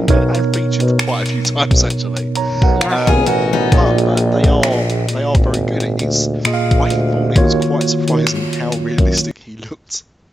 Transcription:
Already playing: F#3 E4 G#4
0.08 B1 B2 B3 D#4 A#4 C#5, kick, closed hi-hat
0.35 closed hi-hat
0.54 B2, closed hi-hat
0.80 B2, closed hi-hat
0.99 finger snap, closed hi-hat
1.26 closed hi-hat
1.45 B1, closed hi-hat
1.71 B1, kick, closed hi-hat
1.90 closed hi-hat
2.17 closed hi-hat
2.35 B1 C#5 A#5, closed hi-hat
2.62 B1 A#4 F#5, kick
2.81 finger snap, closed hi-hat
3.07 D#2 F4 G#4 B4 G#5, kick, closed hi-hat
3.26 A1 D#4 F#4 A#4 F#5, closed hi-hat
3.53 B3 D#4 F#4 D#5
3.72 A#1 A#2 A#3 F4 G#4 C#5, kick, closed hi-hat
3.81 D5
3.98 closed hi-hat
4.17 closed hi-hat
4.44 kick, closed hi-hat
4.63 finger snap, closed hi-hat
4.90 closed hi-hat
5.09 G#1, closed hi-hat
5.35 G#1, kick, closed hi-hat
5.54 closed hi-hat
5.80 closed hi-hat
5.99 D2, closed hi-hat
6.44 A#2 A#3 F4 G#4 D#5, finger snap, closed hi-hat
6.54 F5
6.71 A#1, kick, closed hi-hat
6.90 D2, closed hi-hat
7.35 D#2 D#3 A#3 F4 F#4 C#5, kick, closed hi-hat
7.62 closed hi-hat
7.81 D#3, closed hi-hat
8.08 D#3, closed hi-hat
8.27 finger snap, closed hi-hat
8.53 closed hi-hat
8.72 F#2, closed hi-hat
8.98 F#2, kick, closed hi-hat
9.18 closed hi-hat

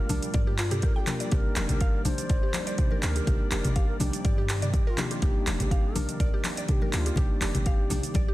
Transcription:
Already playing: A#2 G3 A3 A#3 D4 F4 G4 A#4 D5
0.09 A#1 D4, open hi-hat, high conga, low conga, shaker
0.23 closed hi-hat, shaker
0.34 G2 D5, kick, closed hi-hat, high conga, shaker
0.47 G4
0.58 F4, clap, open hi-hat, shaker
0.71 A#3 D4 F4 G4 A4, closed hi-hat, mid tom, shaker
0.82 G4 A#4, kick, closed hi-hat, shaker
0.96 A4 G5
1.00 G4
1.07 A#3 D4 F4 A#4, clap, open hi-hat, mid tom, high conga, shaker
1.20 D5, closed hi-hat, shaker
1.31 G1 C3 D#3 A#3 D4 D#4 G4 C5, kick, closed hi-hat, low conga, shaker
1.37 A#4
1.56 F1 G4, clap, open hi-hat, high conga, shaker
1.69 G1 A#4, closed hi-hat, low conga, shaker
1.81 F5, kick, closed hi-hat, shaker
2.05 A#1 D4 C5, open hi-hat, high conga, low conga, shaker
2.18 closed hi-hat, shaker
2.29 G1 D5, kick, closed hi-hat, shaker
2.43 G4
2.53 clap, open hi-hat, high conga, shaker
2.67 D5, closed hi-hat, shaker
2.78 A#3 D4 D#4 G4, kick, closed hi-hat, mid tom, shaker
2.91 A#4, high conga
3.02 D2 C5, clap, open hi-hat, shaker
3.07 A#4
3.16 G4, closed hi-hat, shaker
3.27 G1 A#3 D4 D#4 G4, kick, closed hi-hat, low conga, shaker
3.51 F1 G4 A#4, clap, open hi-hat, high conga, shaker
3.65 G1, closed hi-hat, mid tom, low conga, shaker
3.75 G4 F5, kick, closed hi-hat, shaker
3.88 A#4
3.99 A#1 D4 G4, open hi-hat, high conga, low conga, shaker
4.13 closed hi-hat, shaker
4.24 G2 D5, kick, closed hi-hat, high conga, shaker
4.38 G4
4.49 clap, open hi-hat, shaker
4.62 D5, closed hi-hat, mid tom, shaker
4.73 G4, kick, closed hi-hat, shaker
4.86 F4 G4 A#4
4.97 A#3 D4 D#4 G4, clap, open hi-hat, mid tom, high conga, shaker
5.11 G4, closed hi-hat, shaker
5.22 G1 A#3 D4 D#4 G4, kick, closed hi-hat, low conga, shaker
5.47 F1 G4, clap, open hi-hat, high conga, shaker
5.60 G1 G4, closed hi-hat, low conga, shaker
5.71 F5, kick, closed hi-hat, shaker
5.95 A#1 D4 A#4, open hi-hat, high conga, low conga, shaker
6.09 closed hi-hat, shaker
6.20 G1 D5, kick, closed hi-hat, shaker
6.34 G4
6.44 clap, open hi-hat, high conga, shaker
6.57 D5, closed hi-hat, shaker
6.69 A#3 D4 D#4 G4 A4, kick, closed hi-hat, mid tom, shaker
6.82 A#4, high conga
6.93 D2 F4 G4, clap, open hi-hat, shaker
7.06 G4, closed hi-hat, shaker
7.16 G1 A#3 D4 D#4 G4, kick, closed hi-hat, low conga, shaker
7.41 F1 G4, clap, open hi-hat, high conga, shaker
7.55 G1, closed hi-hat, mid tom, low conga, shaker
7.66 F5, kick, closed hi-hat, shaker
7.90 A#1 D4, open hi-hat, high conga, low conga, shaker
8.03 closed hi-hat, high conga, shaker
8.14 G1 D5, kick, closed hi-hat, high conga, shaker
8.28 G4

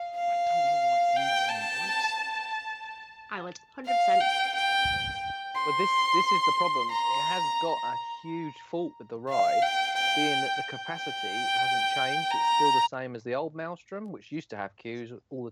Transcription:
0.15 F5
1.16 G5
1.49 A5
3.86 F5
4.20 G5
4.55 G5
5.54 C6
6.91 A#5
9.29 F5
9.62 G5
9.95 G5
10.96 G5
12.30 A#5

